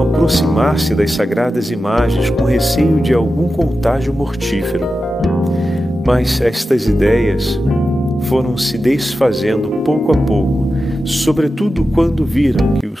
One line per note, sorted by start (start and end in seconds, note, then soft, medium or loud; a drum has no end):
0.00 0.29 A#1 medium
0.00 0.28 G3 medium
0.00 0.28 A#3 medium
0.00 0.34 C4 medium
0.00 0.34 F4 medium
0.00 0.34 G4 medium
0.00 0.14 A#4 medium
0.00 0.12 C5 medium
0.14 0.52 A#4 medium
0.14 0.52 D#5 medium
0.32 1.11 D#2 loud
0.32 2.73 F3 medium
0.32 2.73 A#3 medium
0.32 2.74 C#4 medium
0.32 2.75 D#4 medium
0.37 1.94 G4 medium
1.16 muted fretless electric bass stroke soft
1.97 2.33 A#1 medium
1.97 2.16 F4 soft
1.97 2.16 A#4 medium
2.18 2.36 G4 medium
2.18 2.36 C5 medium
2.38 2.74 A#1 medium
2.38 2.57 G4 medium
2.38 2.56 C#5 medium
2.58 2.96 C5 medium
2.58 2.96 F5 medium
2.76 3.56 D#2 medium
2.76 5.17 F3 medium
2.76 5.18 A#3 medium
2.76 5.18 C4 medium
2.76 5.19 C#4 medium
2.81 4.39 G#4 medium
3.61 5.19 A#1 medium
4.42 4.61 F4 soft
4.42 4.60 A#4 medium
4.62 4.81 G4 medium
4.62 4.81 C5 medium
4.82 5.01 A#4 soft
4.82 5.01 D#5 medium
5.03 5.41 C5 soft
5.03 5.41 F5 medium
5.20 7.62 D#3 medium
5.20 7.62 G#3 medium
5.20 7.63 A#3 medium
5.24 6.00 F2 medium
5.24 6.83 C4 medium
5.24 6.84 G4 medium
6.05 6.41 C2 medium
6.46 muted fretless electric bass stroke soft
6.86 7.69 G1 medium
6.86 7.05 D#4 soft
6.86 7.05 G#4 medium
7.06 7.45 F4 medium
7.06 7.45 A#4 medium
7.47 7.68 C4 soft
7.47 7.85 G4 medium
7.66 8.50 D#2 loud
7.66 10.07 C#3 medium
7.66 10.08 G#3 medium
7.66 9.27 A#3 medium
7.66 9.28 C4 medium
7.71 9.29 F4 medium
8.50 10.09 A#1 medium
9.31 9.50 G4 soft
9.31 9.50 C5 medium
9.51 9.71 D#4 medium
9.51 9.70 G#4 medium
9.72 9.91 C4 medium
9.72 9.91 F4 medium
9.92 10.11 A#3 soft
9.92 10.30 D#4 medium
10.10 10.95 C2 medium
10.10 12.52 C#3 medium
10.10 12.52 G3 medium
10.10 12.53 A#3 medium
10.10 12.54 C4 medium
10.15 12.54 E4 medium
10.95 11.31 G1 medium
11.36 muted fretless electric bass stroke soft
11.77 12.54 E1 medium
12.55 12.81 G#1 loud
12.55 12.81 D#3 medium
12.55 12.81 G#3 medium
12.55 12.81 A#3 medium
12.55 12.81 C4 medium
12.60 12.81 G4 medium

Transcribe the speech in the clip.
aproximar-se das sagradas imagens com receio de algum contágio mortífero. Mas estas ideias foram se desfazendo pouco a pouco, sobretudo quando viram que